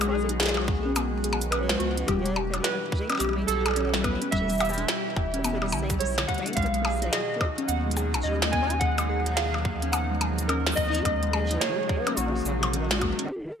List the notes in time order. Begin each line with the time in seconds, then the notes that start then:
Already playing: B1 D#3 F#3 G#3 B3 F#4
0.01 G#3, closed hi-hat, percussion blips, shaker
0.10 G#4
0.29 D#4, closed hi-hat
0.40 G#4, snare, closed hi-hat
0.43 snare
0.46 snare
0.49 snare
0.54 snare, percussion blips
0.68 kick
0.85 C#4
0.96 B3, closed hi-hat, percussion blips, shaker
1.13 G#3
1.24 G#4, closed hi-hat
1.33 percussion blips
1.41 closed hi-hat, shaker
1.51 C#4 B4, closed hi-hat, percussion blips
1.69 G#3, snare
1.79 C#2 B3 F#4, closed hi-hat
1.97 C#4, closed hi-hat
2.07 E1 B2 E3 G3 E4 G4, kick, closed hi-hat, percussion blips
2.26 G3, closed hi-hat
2.36 G4, percussion blips
2.54 D4, closed hi-hat, percussion blips
2.63 G4 B4, snare, closed hi-hat
2.92 kick
3.10 C#4, closed hi-hat, percussion blips
3.12 percussion blips
3.15 percussion blips
3.17 G4, closed hi-hat, percussion blips
3.20 B1 B3, percussion blips, shaker
3.24 percussion blips
3.29 percussion blips
3.33 percussion blips
3.38 G3
3.47 B1 G4 A4, closed hi-hat, shaker
3.66 closed hi-hat, percussion blips
3.68 percussion blips
3.71 percussion blips
3.74 closed hi-hat, percussion blips
3.76 C#4, percussion blips
3.81 percussion blips
3.85 percussion blips
3.89 percussion blips
3.94 G3, snare
4.03 B3 B4, kick, closed hi-hat, percussion blips
4.22 C#4, closed hi-hat
4.31 E1 G3 E5, kick, closed hi-hat
4.50 G3, closed hi-hat, shaker
4.52 shaker
4.55 shaker
4.58 G4 E5, closed hi-hat, percussion blips, shaker
4.60 shaker
4.65 shaker
4.69 shaker
4.73 shaker
4.78 D4, closed hi-hat
4.88 G4, snare, closed hi-hat
5.16 E1, kick, percussion blips
5.34 C#4, closed hi-hat
5.44 B3, closed hi-hat, percussion blips, shaker
5.62 G3, percussion blips
5.72 B1 D3, closed hi-hat, percussion blips
5.90 G3, kick, closed hi-hat, shaker
5.99 G3 C#5, closed hi-hat
6.18 D3, snare, percussion blips
6.27 G3 F#5, kick, closed hi-hat
6.34 closed hi-hat
6.38 closed hi-hat
6.46 D4, closed hi-hat
6.53 G#3 F5, closed hi-hat
6.57 B1 D#3 F#3 D#4 F#4, kick, closed hi-hat
6.62 closed hi-hat
6.66 closed hi-hat
6.74 G#3, closed hi-hat
6.85 G#4, percussion blips
7.02 D#4, closed hi-hat
7.11 G#4 D#5, snare, closed hi-hat
7.41 kick, percussion blips
7.58 C#4, closed hi-hat
7.67 D#2 B3 F#5, closed hi-hat, shaker
7.86 G#3
7.91 closed hi-hat
7.97 G#4, percussion blips, shaker
8.14 B1, closed hi-hat, percussion blips
8.23 D#2 C#4 D#5
8.42 G#3, snare, percussion blips
8.51 B3 G#5, kick, closed hi-hat
8.70 C#4, closed hi-hat
8.79 F3 G#3 F#5, kick, closed hi-hat
8.98 G#3, closed hi-hat, percussion blips, shaker
9.09 G#4
9.26 D#4, closed hi-hat
9.36 G#4 F5, snare, closed hi-hat
9.54 percussion blips
9.65 kick
9.82 C#4, closed hi-hat
9.92 B3 F#5, closed hi-hat, percussion blips, shaker
10.10 G#3
10.21 G#4, closed hi-hat, percussion blips
10.38 closed hi-hat, shaker
10.48 C#4 A#4, closed hi-hat, percussion blips
10.66 G#3, snare
10.76 D#2 B3 D#5, kick, closed hi-hat
10.95 C#4, closed hi-hat
11.05 D#2 C#3 G#3 A#3 F#4, kick, closed hi-hat, percussion blips
11.23 G#3, closed hi-hat
11.33 G#4, percussion blips
11.51 D#4, closed hi-hat
11.60 G#4 C#5, snare, closed hi-hat
11.89 kick
12.07 C#4, closed hi-hat, percussion blips
12.16 A#1 A#3 F#4, closed hi-hat, shaker
12.35 G#3
12.45 A#1 G#4, shaker
12.63 closed hi-hat, percussion blips
12.73 C#4, closed hi-hat
12.91 G#3, snare
13.01 A#3, kick, closed hi-hat, percussion blips
13.19 C#4, closed hi-hat